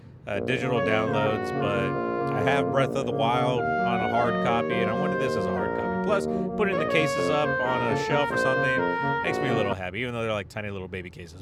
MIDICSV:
0, 0, Header, 1, 5, 480
1, 0, Start_track
1, 0, Key_signature, -5, "minor"
1, 0, Tempo, 500000
1, 9344, End_track
2, 0, Start_track
2, 0, Title_t, "Trumpet"
2, 0, Program_c, 0, 56
2, 720, Note_on_c, 0, 73, 88
2, 1029, Note_on_c, 0, 72, 57
2, 1044, Note_off_c, 0, 73, 0
2, 1082, Note_on_c, 0, 70, 70
2, 1097, Note_off_c, 0, 72, 0
2, 1211, Note_on_c, 0, 66, 69
2, 1226, Note_off_c, 0, 70, 0
2, 1545, Note_on_c, 0, 65, 56
2, 1559, Note_off_c, 0, 66, 0
2, 2797, Note_off_c, 0, 65, 0
2, 3435, Note_on_c, 0, 77, 75
2, 3750, Note_on_c, 0, 78, 86
2, 3764, Note_off_c, 0, 77, 0
2, 3951, Note_off_c, 0, 78, 0
2, 3961, Note_on_c, 0, 77, 77
2, 4075, Note_on_c, 0, 75, 78
2, 4090, Note_off_c, 0, 77, 0
2, 4278, Note_off_c, 0, 75, 0
2, 4291, Note_on_c, 0, 73, 74
2, 4513, Note_on_c, 0, 72, 68
2, 4527, Note_off_c, 0, 73, 0
2, 5348, Note_on_c, 0, 70, 57
2, 5363, Note_off_c, 0, 72, 0
2, 5991, Note_off_c, 0, 70, 0
2, 6449, Note_on_c, 0, 73, 90
2, 6513, Note_on_c, 0, 75, 62
2, 6528, Note_off_c, 0, 73, 0
2, 6608, Note_on_c, 0, 73, 93
2, 6622, Note_off_c, 0, 75, 0
2, 7151, Note_on_c, 0, 72, 74
2, 7166, Note_off_c, 0, 73, 0
2, 7351, Note_on_c, 0, 70, 82
2, 7365, Note_off_c, 0, 72, 0
2, 7573, Note_on_c, 0, 69, 69
2, 7588, Note_off_c, 0, 70, 0
2, 7787, Note_on_c, 0, 70, 80
2, 7802, Note_off_c, 0, 69, 0
2, 7973, Note_off_c, 0, 70, 0
2, 7979, Note_on_c, 0, 72, 85
2, 8437, Note_on_c, 0, 70, 86
2, 8452, Note_off_c, 0, 72, 0
2, 8874, Note_off_c, 0, 70, 0
2, 8880, Note_on_c, 0, 66, 79
2, 9275, Note_off_c, 0, 66, 0
2, 9309, Note_on_c, 0, 70, 83
2, 9344, Note_off_c, 0, 70, 0
2, 9344, End_track
3, 0, Start_track
3, 0, Title_t, "Trombone"
3, 0, Program_c, 1, 57
3, 567, Note_on_c, 1, 58, 45
3, 769, Note_off_c, 1, 58, 0
3, 1018, Note_on_c, 1, 58, 47
3, 1219, Note_off_c, 1, 58, 0
3, 1461, Note_on_c, 1, 58, 55
3, 1652, Note_off_c, 1, 58, 0
3, 1664, Note_on_c, 1, 58, 48
3, 1855, Note_off_c, 1, 58, 0
3, 2089, Note_on_c, 1, 58, 58
3, 2293, Note_off_c, 1, 58, 0
3, 2539, Note_on_c, 1, 58, 50
3, 2742, Note_off_c, 1, 58, 0
3, 2975, Note_on_c, 1, 58, 53
3, 3173, Note_off_c, 1, 58, 0
3, 3181, Note_on_c, 1, 58, 50
3, 3377, Note_off_c, 1, 58, 0
3, 3626, Note_on_c, 1, 58, 54
3, 3826, Note_off_c, 1, 58, 0
3, 4063, Note_on_c, 1, 58, 53
3, 4269, Note_off_c, 1, 58, 0
3, 4505, Note_on_c, 1, 58, 50
3, 4699, Note_off_c, 1, 58, 0
3, 4705, Note_on_c, 1, 58, 48
3, 4904, Note_off_c, 1, 58, 0
3, 5142, Note_on_c, 1, 58, 44
3, 5349, Note_off_c, 1, 58, 0
3, 5579, Note_on_c, 1, 58, 45
3, 5792, Note_off_c, 1, 58, 0
3, 6008, Note_on_c, 1, 58, 44
3, 6219, Note_off_c, 1, 58, 0
3, 6224, Note_on_c, 1, 58, 38
3, 6429, Note_off_c, 1, 58, 0
3, 6675, Note_on_c, 1, 58, 52
3, 6760, Note_off_c, 1, 58, 0
3, 7130, Note_on_c, 1, 58, 50
3, 7213, Note_off_c, 1, 58, 0
3, 7560, Note_on_c, 1, 58, 48
3, 7642, Note_off_c, 1, 58, 0
3, 7757, Note_on_c, 1, 58, 47
3, 7840, Note_off_c, 1, 58, 0
3, 8198, Note_on_c, 1, 58, 60
3, 8284, Note_off_c, 1, 58, 0
3, 8653, Note_on_c, 1, 58, 57
3, 8737, Note_off_c, 1, 58, 0
3, 9093, Note_on_c, 1, 58, 62
3, 9175, Note_off_c, 1, 58, 0
3, 9301, Note_on_c, 1, 58, 55
3, 9344, Note_off_c, 1, 58, 0
3, 9344, End_track
4, 0, Start_track
4, 0, Title_t, "Euphonium"
4, 0, Program_c, 2, 58
4, 574, Note_on_c, 2, 49, 46
4, 773, Note_off_c, 2, 49, 0
4, 1011, Note_on_c, 2, 49, 50
4, 1215, Note_off_c, 2, 49, 0
4, 1449, Note_on_c, 2, 49, 54
4, 1646, Note_off_c, 2, 49, 0
4, 1654, Note_on_c, 2, 49, 48
4, 1850, Note_off_c, 2, 49, 0
4, 2097, Note_on_c, 2, 49, 52
4, 2297, Note_off_c, 2, 49, 0
4, 2537, Note_on_c, 2, 49, 51
4, 2741, Note_off_c, 2, 49, 0
4, 2971, Note_on_c, 2, 49, 54
4, 3170, Note_off_c, 2, 49, 0
4, 3181, Note_on_c, 2, 49, 52
4, 3377, Note_off_c, 2, 49, 0
4, 3624, Note_on_c, 2, 54, 57
4, 3825, Note_off_c, 2, 54, 0
4, 4077, Note_on_c, 2, 54, 56
4, 4276, Note_off_c, 2, 54, 0
4, 4512, Note_on_c, 2, 54, 52
4, 4706, Note_off_c, 2, 54, 0
4, 4718, Note_on_c, 2, 54, 53
4, 4911, Note_off_c, 2, 54, 0
4, 5156, Note_on_c, 2, 54, 47
4, 5356, Note_off_c, 2, 54, 0
4, 5599, Note_on_c, 2, 54, 51
4, 5802, Note_off_c, 2, 54, 0
4, 6030, Note_on_c, 2, 54, 49
4, 6231, Note_off_c, 2, 54, 0
4, 6244, Note_on_c, 2, 54, 44
4, 6439, Note_off_c, 2, 54, 0
4, 6686, Note_on_c, 2, 49, 55
4, 6768, Note_off_c, 2, 49, 0
4, 7127, Note_on_c, 2, 49, 59
4, 7210, Note_off_c, 2, 49, 0
4, 7572, Note_on_c, 2, 49, 60
4, 7651, Note_off_c, 2, 49, 0
4, 7761, Note_on_c, 2, 49, 59
4, 7843, Note_off_c, 2, 49, 0
4, 8216, Note_on_c, 2, 49, 63
4, 8298, Note_off_c, 2, 49, 0
4, 8658, Note_on_c, 2, 49, 67
4, 8742, Note_off_c, 2, 49, 0
4, 9100, Note_on_c, 2, 49, 58
4, 9180, Note_off_c, 2, 49, 0
4, 9307, Note_on_c, 2, 49, 57
4, 9344, Note_off_c, 2, 49, 0
4, 9344, End_track
5, 0, Start_track
5, 0, Title_t, "Tuba"
5, 0, Program_c, 3, 58
5, 329, Note_on_c, 3, 34, 69
5, 574, Note_off_c, 3, 34, 0
5, 783, Note_on_c, 3, 41, 80
5, 1026, Note_off_c, 3, 41, 0
5, 1224, Note_on_c, 3, 34, 60
5, 1570, Note_off_c, 3, 34, 0
5, 1864, Note_on_c, 3, 34, 79
5, 2106, Note_off_c, 3, 34, 0
5, 2305, Note_on_c, 3, 41, 94
5, 2549, Note_off_c, 3, 41, 0
5, 2747, Note_on_c, 3, 34, 73
5, 3095, Note_off_c, 3, 34, 0
5, 3396, Note_on_c, 3, 39, 64
5, 3637, Note_off_c, 3, 39, 0
5, 3838, Note_on_c, 3, 34, 82
5, 4081, Note_off_c, 3, 34, 0
5, 4282, Note_on_c, 3, 39, 67
5, 4629, Note_off_c, 3, 39, 0
5, 4929, Note_on_c, 3, 39, 76
5, 5170, Note_off_c, 3, 39, 0
5, 5366, Note_on_c, 3, 34, 88
5, 5610, Note_off_c, 3, 34, 0
5, 5822, Note_on_c, 3, 39, 69
5, 6166, Note_off_c, 3, 39, 0
5, 6447, Note_on_c, 3, 34, 76
5, 6692, Note_off_c, 3, 34, 0
5, 6893, Note_on_c, 3, 41, 96
5, 7024, Note_off_c, 3, 41, 0
5, 7337, Note_on_c, 3, 34, 72
5, 7685, Note_off_c, 3, 34, 0
5, 7966, Note_on_c, 3, 34, 89
5, 8214, Note_off_c, 3, 34, 0
5, 8417, Note_on_c, 3, 41, 94
5, 8549, Note_off_c, 3, 41, 0
5, 8875, Note_on_c, 3, 34, 78
5, 9222, Note_off_c, 3, 34, 0
5, 9344, End_track
0, 0, End_of_file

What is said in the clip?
uh, digital downloads, but I have Breath of the Wild on a hard copy, and I wanted this as a hard copy. Plus, putting the cases up on a shelf or something makes me a little happy, even though they're like tiny little baby cases.